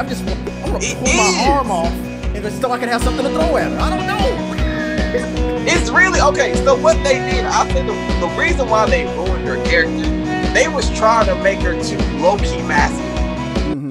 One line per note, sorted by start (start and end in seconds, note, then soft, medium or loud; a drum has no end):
0.00 0.17 B2 medium
0.00 1.45 B2 medium
0.00 0.17 F#3 medium
0.00 0.18 B3 medium
0.00 0.16 C#4 medium
0.07 0.24 B1 medium
0.07 0.67 F#3 medium
0.07 open hi-hat medium
0.17 0.45 F#3 soft
0.17 0.46 B3 soft
0.17 0.47 C#4 medium
0.27 0.44 B1 medium
0.27 0.86 B3 medium
0.27 kick loud
0.27 snare medium
0.27 closed hi-hat medium
0.45 0.63 B1 medium
0.45 0.76 B2 medium
0.45 0.76 F#3 medium
0.45 0.76 B3 medium
0.45 2.02 C#4 medium
0.45 0.74 C#4 medium
0.45 open hi-hat medium
0.66 0.83 B1 medium
0.66 1.06 F#3 medium
0.66 kick loud
0.66 closed hi-hat medium
0.76 1.18 F#3 soft
0.76 1.16 B3 soft
0.76 1.14 C#4 soft
0.86 1.02 C#2 medium
0.86 1.26 B3 medium
0.86 open hi-hat medium
1.05 1.22 B1 medium
1.05 1.65 F#3 medium
1.05 kick loud
1.05 snare loud
1.05 closed hi-hat medium
1.15 1.44 F#3 soft
1.15 1.45 B3 medium
1.15 1.45 C#4 medium
1.25 1.42 B1 medium
1.25 1.84 B3 medium
1.25 open hi-hat medium
1.44 1.61 B1 medium
1.44 1.74 B2 medium
1.44 3.00 B2 medium
1.44 1.75 F#3 medium
1.44 1.74 B3 medium
1.44 1.73 C#4 medium
1.44 kick loud
1.44 closed hi-hat medium
1.64 1.81 B1 medium
1.64 2.22 F#3 medium
1.64 open hi-hat medium
1.74 2.02 F#3 soft
1.74 2.02 B3 soft
1.74 2.03 C#4 medium
1.84 2.01 B1 loud
1.84 2.43 B3 medium
1.84 kick loud
1.84 snare medium
1.84 closed hi-hat medium
2.01 2.21 B1 medium
2.01 2.32 B2 medium
2.01 2.33 F#3 medium
2.01 2.32 B3 medium
2.01 3.05 C#4 medium
2.01 2.30 C#4 medium
2.01 open hi-hat medium
2.23 2.40 B1 medium
2.23 2.62 F#3 medium
2.23 kick loud
2.23 closed hi-hat medium
2.31 2.73 F#3 soft
2.31 2.72 B3 soft
2.31 2.69 C#4 soft
2.43 2.60 C#2 medium
2.43 2.82 B3 soft
2.43 open hi-hat medium
2.62 3.24 F#3 soft
2.71 3.00 F#3 soft
2.71 3.02 B3 medium
2.71 3.01 C#4 medium
2.82 3.20 B3 medium
3.00 3.17 B1 loud
3.00 3.30 B2 medium
3.00 4.56 B2 medium
3.00 3.31 F#3 medium
3.00 3.22 A#3 loud
3.00 3.29 A#3 medium
3.00 3.38 D#4 loud
3.00 3.28 D#4 medium
3.00 kick loud
3.00 crash loud
3.21 3.37 B1 loud
3.21 3.30 G#3 medium
3.21 3.63 B3 loud
3.21 open hi-hat medium
3.29 3.51 F#3 medium
3.29 3.79 A#3 medium
3.29 3.50 A#3 medium
3.29 3.49 D#4 medium
3.39 3.57 B1 loud
3.39 3.98 F#3 medium
3.39 6.22 D#4 loud
3.39 kick loud
3.39 snare loud
3.39 hi-hat pedal medium
3.39 ride medium
3.50 3.79 F#3 soft
3.50 3.79 A#3 medium
3.50 3.80 D#4 medium
3.60 3.76 B1 loud
3.60 3.79 C#4 loud
3.60 4.36 D#4 medium
3.60 open hi-hat medium
3.79 3.96 B1 medium
3.79 3.97 B2 medium
3.79 3.98 F#3 medium
3.79 3.89 G#3 medium
3.79 3.99 A#3 medium
3.79 4.00 D#4 loud
3.79 4.00 D#4 medium
3.79 kick loud
3.79 hi-hat pedal medium
3.79 ride medium
3.89 4.17 A#3 medium
3.98 4.15 C#2 medium
3.98 4.28 B2 medium
3.98 4.96 F#3 medium
3.98 4.29 F#3 medium
3.98 4.29 A#3 medium
3.98 4.27 D#4 medium
3.98 4.20 F#4 loud
3.98 open hi-hat medium
4.18 4.35 B1 loud
4.18 4.75 A#3 medium
4.18 4.39 E4 loud
4.18 kick loud
4.18 snare loud
4.18 hi-hat pedal medium
4.18 ride medium
4.28 4.58 F#3 soft
4.28 4.59 A#3 medium
4.28 4.58 D#4 medium
4.37 4.54 B1 loud
4.37 4.56 D#4 loud
4.37 5.15 D#4 medium
4.37 open hi-hat medium
4.56 4.74 B1 loud
4.56 6.13 B2 medium
4.56 4.87 B2 medium
4.56 4.88 F#3 medium
4.56 4.87 A#3 medium
4.56 5.31 D#4 loud
4.56 kick loud
4.56 hi-hat pedal medium
4.56 ride medium
4.61 4.86 D#4 medium
4.76 4.93 B1 loud
4.76 5.34 A#3 medium
4.76 open hi-hat loud
4.87 5.08 F#3 soft
4.87 5.07 A#3 medium
4.87 5.05 D#4 medium
4.96 5.14 B1 loud
4.96 5.55 F#3 medium
4.96 kick loud
4.96 snare loud
4.96 hi-hat pedal medium
4.96 ride medium
5.06 5.35 F#3 medium
5.06 5.36 A#3 medium
5.06 5.36 D#4 medium
5.16 5.33 B1 loud
5.16 5.93 D#4 medium
5.16 open hi-hat loud
5.35 5.53 B1 loud
5.35 5.54 B2 medium
5.35 5.56 F#3 medium
5.35 5.74 A#3 medium
5.35 5.56 A#3 medium
5.35 5.58 B3 loud
5.35 5.57 D#4 medium
5.35 kick loud
5.35 hi-hat pedal medium
5.35 ride medium
5.55 5.72 C#2 loud
5.55 5.85 B2 medium
5.55 6.76 F#3 medium
5.55 5.86 F#3 medium
5.55 5.95 A#3 loud
5.55 5.85 A#3 medium
5.55 5.84 D#4 medium
5.55 open hi-hat medium
5.75 5.91 B1 loud
5.75 6.18 A#3 medium
5.75 kick loud
5.75 snare loud
5.75 hi-hat pedal medium
5.75 ride medium
5.85 6.14 F#3 soft
5.85 6.15 A#3 medium
5.85 6.14 D#4 medium
5.94 6.10 B1 loud
5.94 6.18 D#4 medium
5.94 open hi-hat medium
6.13 6.31 B1 loud
6.13 7.69 B2 medium
6.13 6.44 E3 medium
6.13 6.23 A#3 loud
6.13 6.44 B3 medium
6.13 6.44 C#4 medium
6.13 9.02 F#4 loud
6.13 kick loud
6.13 hi-hat pedal medium
6.13 ride medium
6.17 6.43 F#4 medium
6.33 6.49 B1 loud
6.33 6.74 B3 loud
6.33 6.91 C#4 medium
6.33 open hi-hat medium
6.44 6.65 B3 soft
6.44 6.64 C#4 medium
6.44 6.62 F#4 medium
6.53 6.70 B1 loud
6.53 7.11 B3 medium
6.53 kick loud
6.53 snare loud
6.53 hi-hat pedal medium
6.53 ride medium
6.64 6.92 B3 medium
6.64 6.92 C#4 medium
6.64 6.93 F#4 medium
6.73 6.89 B1 loud
6.73 6.92 C#4 loud
6.73 6.82 E4 medium
6.73 open hi-hat medium
6.82 7.50 F#4 medium
6.92 7.08 B1 loud
6.92 7.10 E3 medium
6.92 7.11 B3 medium
6.92 7.30 C#4 medium
6.92 7.12 C#4 medium
6.92 7.14 E4 loud
6.92 7.13 F#4 medium
6.92 kick loud
6.92 hi-hat pedal medium
6.92 ride medium
7.11 7.27 C#2 medium
7.11 7.41 E3 medium
7.11 8.09 B3 medium
7.11 7.41 B3 medium
7.11 7.40 C#4 medium
7.11 7.53 F#4 loud
7.11 7.39 F#4 medium
7.11 open hi-hat medium
7.31 7.47 B1 loud
7.31 7.89 C#4 medium
7.31 kick loud
7.31 snare loud
7.31 hi-hat pedal medium
7.31 ride medium
7.40 7.70 B3 soft
7.40 7.70 C#4 medium
7.40 7.70 F#4 medium
7.50 7.67 B1 loud
7.50 7.70 E4 loud
7.50 8.28 F#4 medium
7.50 open hi-hat medium
7.69 7.86 B1 loud
7.69 9.24 B2 medium
7.69 7.99 E3 medium
7.69 8.00 B3 medium
7.69 7.99 C#4 medium
7.69 8.50 E4 loud
7.69 7.97 F#4 medium
7.69 kick loud
7.69 hi-hat pedal medium
7.69 ride medium
7.89 8.06 B1 loud
7.89 8.46 C#4 medium
7.89 open hi-hat medium
7.98 8.20 B3 soft
7.98 8.18 C#4 medium
7.98 8.16 F#4 medium
8.09 8.25 B1 loud
8.09 8.66 B3 medium
8.09 kick loud
8.09 snare loud
8.09 ride medium
8.18 8.47 B3 medium
8.18 8.49 C#4 medium
8.18 8.48 F#4 medium
8.28 8.45 B1 loud
8.28 8.38 E4 medium
8.28 open hi-hat medium
8.38 9.05 F#4 medium
8.47 8.64 B1 loud
8.47 8.66 E3 medium
8.47 8.67 B3 medium
8.47 8.85 C#4 medium
8.47 8.69 C#4 loud
8.47 8.68 C#4 medium
8.47 8.69 F#4 medium
8.47 kick loud
8.47 hi-hat pedal medium
8.47 ride medium
8.66 8.84 C#2 medium
8.66 8.97 E3 medium
8.66 9.44 B3 medium
8.66 9.07 B3 loud
8.66 8.97 B3 medium
8.66 8.97 C#4 medium
8.66 8.96 F#4 medium
8.66 open hi-hat medium
8.86 9.03 B1 loud
8.86 9.30 C#4 medium
8.86 kick loud
8.86 snare loud
8.86 hi-hat pedal medium
8.86 ride medium
8.97 9.27 B3 soft
8.97 9.27 C#4 medium
8.97 9.26 F#4 medium
9.06 9.22 B1 medium
9.06 12.03 F#4 medium
9.06 open hi-hat medium
9.25 9.42 B1 loud
9.25 10.80 B2 medium
9.25 9.55 B2 medium
9.25 9.56 F#3 medium
9.25 9.47 A#3 medium
9.25 9.55 A#3 medium
9.25 9.53 D#4 medium
9.25 9.62 F#4 loud
9.25 13.74 F#4 medium
9.25 12.35 D#5 medium
9.25 12.35 A#5 medium
9.25 13.74 B5 medium
9.25 kick loud
9.25 hi-hat pedal medium
9.25 ride medium
9.44 9.62 B1 loud
9.44 10.02 A#3 medium
9.44 9.86 B3 loud
9.44 open hi-hat medium
9.55 9.75 F#3 soft
9.55 9.74 A#3 medium
9.55 9.72 D#4 medium
9.64 9.82 B1 loud
9.64 10.22 F#3 medium
9.64 12.47 D#4 loud
9.64 kick loud
9.64 snare loud
9.64 hi-hat pedal medium
9.64 ride medium
9.73 10.02 F#3 soft
9.73 10.03 A#3 soft
9.73 10.03 D#4 medium
9.83 10.01 B1 loud
9.83 10.08 C#4 medium
9.83 10.61 D#4 medium
9.83 open hi-hat medium
10.02 10.20 B1 loud
10.02 10.20 B2 medium
10.02 10.21 F#3 medium
10.02 10.41 A#3 medium
10.02 10.22 A#3 medium
10.02 10.23 D#4 medium
10.02 kick loud
10.02 hi-hat pedal medium
10.02 ride medium
10.06 10.24 D#4 medium
10.21 10.39 C#2 medium
10.21 10.52 B2 medium
10.21 10.52 F#3 medium
10.21 11.21 F#3 medium
10.21 10.51 A#3 medium
10.21 10.50 D#4 medium
10.21 10.61 F#4 loud
10.21 open hi-hat medium
10.42 10.59 B1 loud
10.42 11.00 A#3 medium
10.42 kick loud
10.42 snare loud
10.42 hi-hat pedal medium
10.42 ride medium
10.51 10.81 F#3 soft
10.51 10.81 A#3 medium
10.51 10.82 D#4 medium
10.62 10.79 B1 loud
10.62 11.40 D#4 medium
10.62 10.72 D#4 medium
10.62 open hi-hat medium
10.81 10.98 B1 medium
10.81 11.11 B2 medium
10.81 12.38 B2 medium
10.81 11.12 F#3 medium
10.81 11.11 A#3 medium
10.81 11.63 D#4 loud
10.81 11.09 D#4 medium
10.81 kick loud
10.81 hi-hat pedal medium
10.81 ride medium
11.01 11.18 B1 loud
11.01 11.60 A#3 medium
11.01 open hi-hat loud
11.10 11.32 F#3 soft
11.10 11.30 A#3 medium
11.10 11.29 D#4 medium
11.21 11.37 B1 loud
11.21 11.80 F#3 medium
11.21 kick loud
11.21 snare loud
11.21 ride medium
11.30 11.59 F#3 medium
11.30 11.60 A#3 medium
11.30 11.60 D#4 medium
11.40 11.57 B1 loud
11.40 12.19 D#4 medium
11.40 open hi-hat medium
11.59 11.77 B1 loud
11.59 11.78 B2 medium
11.59 11.79 F#3 medium
11.59 12.00 A#3 medium
11.59 11.80 A#3 medium
11.59 11.82 B3 medium
11.59 11.80 D#4 medium
11.59 kick loud
11.59 hi-hat pedal medium
11.59 ride medium
11.79 11.96 C#2 loud
11.79 12.09 B2 medium
11.79 12.09 F#3 medium
11.79 13.74 F#3 medium
11.79 12.19 A#3 loud
11.79 12.09 A#3 medium
11.79 12.07 D#4 medium
11.79 open hi-hat medium
11.99 12.15 B1 loud
11.99 12.10 G#3 medium
11.99 kick loud
11.99 snare loud
11.99 ride medium
12.09 12.37 F#3 soft
12.09 12.43 A#3 medium
12.09 12.39 A#3 medium
12.09 12.38 D#4 medium
12.19 12.35 B1 loud
12.19 12.43 D#4 medium
12.19 open hi-hat medium
12.38 12.54 B1 loud
12.38 13.74 B2 medium
12.38 12.67 E3 medium
12.38 12.68 B3 medium
12.38 12.60 B3 medium
12.38 12.68 C#4 medium
12.38 13.52 E4 loud
12.38 12.67 F#4 medium
12.38 13.74 F#5 medium
12.38 13.74 C#6 medium
12.38 kick loud
12.38 hi-hat pedal medium
12.38 ride medium
12.58 12.74 B1 loud
12.58 13.00 C#4 loud
12.58 13.17 C#4 medium
12.58 open hi-hat medium
12.68 12.89 B3 medium
12.68 12.88 C#4 medium
12.68 12.86 F#4 medium
12.77 12.94 B1 loud
12.77 13.17 B3 medium
12.77 kick loud
12.77 snare loud
12.77 hi-hat pedal medium
12.77 ride medium
12.87 13.15 B3 medium
12.87 13.16 C#4 medium
12.87 13.16 F#4 medium
12.97 13.14 B1 medium
12.97 13.39 D#4 loud
12.97 13.74 F#4 medium
12.97 open hi-hat medium
13.15 13.33 B1 loud
13.15 13.33 E3 medium
13.15 13.34 B3 medium
13.15 13.27 B3 medium
13.15 13.35 C#4 medium
13.15 13.36 F#4 medium
13.15 kick loud
13.15 hi-hat pedal medium
13.15 ride medium
13.27 13.54 C#4 medium
13.34 13.52 C#2 medium
13.34 13.64 E3 medium
13.34 13.65 B3 medium
13.34 13.74 B3 medium
13.34 13.65 C#4 medium
13.34 13.74 E4 loud
13.34 13.63 F#4 medium
13.34 open hi-hat medium
13.55 13.72 B1 loud
13.55 13.74 C#4 medium
13.55 13.74 F#4 loud
13.55 kick loud
13.55 snare loud
13.55 hi-hat pedal medium
13.55 ride medium
13.65 13.74 B3 soft
13.65 13.74 C#4 medium
13.65 13.74 F#4 medium